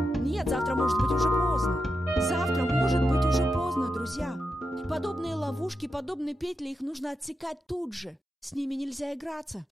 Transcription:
Already playing: D4 F4 A#4
0.14 D#2
0.46 D#2 D#4 F#4 A#4
0.58 A#5 F6
0.78 D#4 F#4 A#4 C6 D#6
0.99 A#1
1.10 D#4 F#4 A#4
1.20 D#4 F#4 A#4 C6 D#6
1.31 D#4 F#4 A#4
1.63 D#4 F#4 A#4 C#6 F6
1.72 F6
1.80 F6
1.84 F2 F6
1.94 F6
2.02 F6
2.06 D#5 F6
2.16 F2 C4 F4 A4 F6
2.23 F6
2.28 F5 F6
2.38 F6
2.46 C4 F4 A4 F6
2.55 F6
2.62 F6
2.69 C2 F5 F6
2.77 C4 F6
2.81 F4 A4 F6
2.90 C4 F4 C5 F6
3.02 C4 F4 A4
3.11 D#5 D#6
3.34 C4 F4 A4
3.54 F2 C6
3.76 C4 F4 A4 D#6
3.96 F6
4.19 F3 C4 F4 C5
4.40 D#6
4.52 F2
4.61 C4 F4 A4 F6
4.72 C4 F4 A4
4.84 F#2
4.93 C4 F4 A4
5.04 C4 F4 A4 D#6
5.26 G#2
5.47 C4 D#4 G#4
5.89 G#2 C4 D#4 A#4
6.22 G#2
6.33 C4 D#4 G#4
6.44 C4 D#4 G#4
6.54 G#2
6.65 C4 D#4 F4
6.75 C4 D#4 G#4

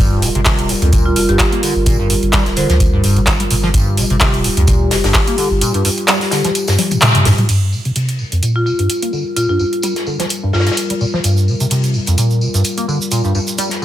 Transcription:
Already playing: D1 G3 F4
0.00 G2 A#4
0.22 C3, open hi-hat, tambourine
0.35 G1 C3, closed hi-hat
0.45 C3, kick, snare, clap, closed hi-hat, open hi-hat
0.59 D1, closed hi-hat
0.69 G2, open hi-hat, tambourine
0.82 D2 F2, closed hi-hat
0.92 A#2, kick, closed hi-hat, tambourine
1.06 F4
1.16 F1 C3 F4, open hi-hat, tambourine
1.29 G1 G2 G4, closed hi-hat
1.39 kick, snare, clap, closed hi-hat, tambourine
1.52 A#3, closed hi-hat
1.63 D3, open hi-hat, tambourine
1.76 G1
1.86 A#2, kick, closed hi-hat, tambourine
1.99 G2
2.10 G2, open hi-hat, tambourine
2.23 G1, closed hi-hat
2.33 G3, kick, snare, clap, closed hi-hat, tambourine
2.46 D1, snare, closed hi-hat
2.56 D3 C5, open hi-hat, tambourine
2.69 D2 F3, snare, closed hi-hat
2.80 kick, closed hi-hat, tambourine
2.93 G2
3.04 D1 G2, open hi-hat, tambourine
3.17 G1 A#2, closed hi-hat
3.27 kick, snare, clap, closed hi-hat, tambourine
3.40 G3, closed hi-hat
3.50 G1 A#2, open hi-hat, tambourine
3.63 F3, snare
3.74 G2 G4, kick, closed hi-hat, tambourine
3.97 C3, open hi-hat, tambourine
4.10 G1 C3, closed hi-hat
4.20 C3, kick, snare, clap, closed hi-hat, open hi-hat
4.34 D1, closed hi-hat
4.44 G2, open hi-hat, tambourine
4.57 D2 F2, closed hi-hat
4.67 A#2, kick, closed hi-hat, tambourine
4.91 F1 C3, snare, open hi-hat
5.04 G1 G2, snare, closed hi-hat, open hi-hat
5.14 kick, snare, clap, closed hi-hat, open hi-hat
5.27 A#3, closed hi-hat
5.38 D3, open hi-hat, tambourine
5.51 G1
5.61 A#2, closed hi-hat, tambourine
5.74 G2, closed hi-hat
5.85 G2, open hi-hat, tambourine
5.98 closed hi-hat
6.08 G3, snare, clap, closed hi-hat, tambourine
6.21 snare, open hi-hat
6.31 D3, snare, open hi-hat, tambourine
6.45 F3, snare, closed hi-hat
6.55 closed hi-hat, tambourine
6.67 G2, snare, closed hi-hat, tambourine
6.79 G3, snare, open hi-hat, high tom
6.91 G2, closed hi-hat, high tom, tambourine
7.01 A#2, clap, closed hi-hat, mid tom, tambourine
7.15 G2, closed hi-hat, mid tom
7.25 G2, snare, mid tom, open hi-hat
7.38 G3, closed hi-hat, mid tom
7.49 G2 G3 F4 A#4, closed hi-hat, tambourine, crash
7.72 C3, tambourine
7.85 C3, closed hi-hat
7.96 C3, closed hi-hat, open hi-hat
8.09 closed hi-hat
8.19 G2, tambourine
8.32 F2, closed hi-hat
8.43 A#2, closed hi-hat, tambourine
8.56 F4
8.66 C3 F4, tambourine
8.79 G2, closed hi-hat
8.90 closed hi-hat, tambourine
9.02 A#3, closed hi-hat
9.13 D3, tambourine
9.36 A#2 F4, closed hi-hat, tambourine
9.49 G2 F4
9.59 G2, tambourine
9.73 closed hi-hat
9.82 G3, closed hi-hat, tambourine
9.96 snare, closed hi-hat
10.06 D3, tambourine
10.19 F3, snare, closed hi-hat
10.29 closed hi-hat, tambourine
10.43 G2
10.53 G2 F4, snare, open hi-hat
10.60 snare, open hi-hat
10.66 A#2, snare, closed hi-hat, open hi-hat
10.72 snare, open hi-hat
10.77 closed hi-hat, tambourine
10.90 G3, closed hi-hat
11.01 A#2, tambourine
11.13 F3, snare
11.24 G2, closed hi-hat, tambourine, shaker
11.37 shaker
11.48 C3, tambourine
11.60 C3, closed hi-hat, shaker
11.70 C3, closed hi-hat, open hi-hat, shaker
11.84 closed hi-hat, shaker
11.94 G2, tambourine
12.06 F2, closed hi-hat, shaker
12.18 A#2, closed hi-hat, tambourine, shaker
12.31 shaker
12.41 C3, tambourine
12.54 G2, closed hi-hat, shaker
12.64 closed hi-hat, tambourine, shaker
12.77 A#3, closed hi-hat, shaker
12.88 D3, tambourine
13.02 shaker
13.11 A#2, closed hi-hat, tambourine, shaker
13.24 G2, shaker
13.35 G2, tambourine
13.47 closed hi-hat, shaker
13.58 G3, closed hi-hat, tambourine, shaker
13.70 snare, closed hi-hat, shaker

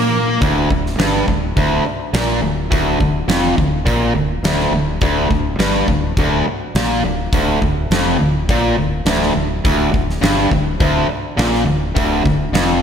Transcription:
Already playing: A#2 A#3
0.41 D1 D2, kick, open hi-hat
0.70 D1 D2, kick
0.86 snare
0.99 G1 G2, snare, open hi-hat
1.28 D1 D2, kick
1.57 D1 D2, kick, open hi-hat
1.86 muted overdriven electric guitar stroke
2.13 A#1 A#2, snare, open hi-hat
2.42 D1 D2
2.71 D1 D2, kick, open hi-hat
3.00 D1 D2, kick
3.28 F1 F2, snare, open hi-hat
3.57 D1 D2, kick
3.85 A#1 A#2, kick, open hi-hat
4.14 D1 D2
4.43 D1 D2, snare, open hi-hat
4.59 snare
4.71 D1 D2
5.01 D1 D2, kick, open hi-hat
5.30 D1 D2, kick
5.59 G1 G2, snare, open hi-hat
5.88 D1 D2, kick
6.17 D1 D2, kick, open hi-hat
6.46 muted fingered electric bass stroke, muted overdriven electric guitar stroke
6.75 A#1 A#2, snare, open hi-hat
7.03 D1 D2
7.33 D1 D2, kick, open hi-hat
7.61 D1 D2, kick
7.90 F1 F2, snare, open hi-hat
8.19 D1 D2
8.49 A#1 A#2, kick, open hi-hat
8.77 D1 D2
9.05 D1 D2, snare, open hi-hat
9.22 snare
9.35 D1 D2
9.65 D1 D2, kick, open hi-hat
9.92 D1 D2, kick
10.10 snare
10.21 G1 G2, snare, open hi-hat
10.51 D1 D2, kick
10.80 D1 D2, kick, open hi-hat
11.09 muted fingered electric bass stroke, muted overdriven electric guitar stroke
11.37 A#1 A#2, snare, open hi-hat
11.54 snare
11.65 D1 D2
11.95 D1 D2, kick, open hi-hat
12.24 D1 D2, kick
12.52 F1 F2, snare, open hi-hat

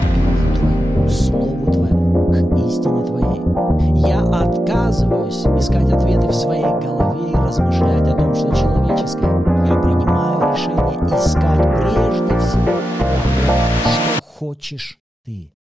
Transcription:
0.01 F2 D#3 A#3 C4 G4, impact
0.25 D#3 G3 A#3 C4
0.38 D#2
0.48 D#3 A#3 C4 G4
0.62 D#2 D#3 G3 A#3 C4
0.95 F1 D#3 G3 A#3 C4
1.00 G4
1.20 C2
1.33 D#3 G3 A#3 C4
1.67 F2 D#3 G3 A#3 C4
1.89 F2 F3 B3 D4
1.94 G#4
2.14 F3 G#3 B3 D4
2.27 F2
2.51 F2 F3 G#3 B3 D4
2.85 F3 G#3 B3 D4 G#4
3.22 B1 F3 G#3 B3 D4
3.46 F2
3.55 F3 G3 A#3 D4 G4, muted fingered electric bass stroke
3.59 F3
3.69 D#2
3.80 D#2
4.03 F3 G3 A#3 D4
4.17 A#1
4.40 A#1 F3 G3 A#3 D4
4.74 A#1 F3 G3 A#3 D4 G4
4.98 A#1
5.11 F3 G3 A#3 D4
5.44 C2 D#3 F3 A#3 D4 F4
5.69 C2
5.92 D#3 F3 A#3 D4
6.06 A#1
6.15 D#3 A#3 D4 F4
6.29 A#2 D#3 F3 A#3 D4
6.62 D#3 F3 A#3 D4 F4
7.00 G2 D#3 F3 A#3 D4
7.33 C2 D#3 F3 A#3 D4 F4
7.56 F2 D#3 A#3 C4
7.61 G4
7.81 D#3 G3 A#3 C4
7.94 D#2
8.18 D#2 D#3 G3 A#3 C4
8.51 F1 D#3 G3 A#3 C4
8.55 G4
8.76 C2
8.89 D#3 G3 A#3 C4
9.23 F2 D#3 G3 A#3 C4
9.45 F2 F3 B3 D4
9.50 G#4
9.70 F3 G#3 B3 D4
9.84 F2
10.07 F2 F3 G#3 B3 D4
10.41 F3 G#3 B3 D4 G#4
10.78 B1 F3 G#3 B3 D4
11.01 F2
11.11 F3 G3 A#3 D4 G4, muted fingered electric bass stroke
11.26 D#2
11.35 D#2 F3 A#3 D4 G4, riser
11.59 F3 G3 A#3 D4
11.73 A#1
11.82 F3 A#3 D4 G4
11.96 A#1 F3 G3 A#3 D4
12.30 A#1 F3 G3 A#3 D4 G4
12.54 A#1
12.67 F3 G3 A#3 D4
12.99 C2 D#3 F3 A#3 D4 F4
13.04 D#3
13.25 C2
13.48 D#3 F3 A#3 D4
13.61 A#1
13.85 A#2 D#3 F3 A#3 D4

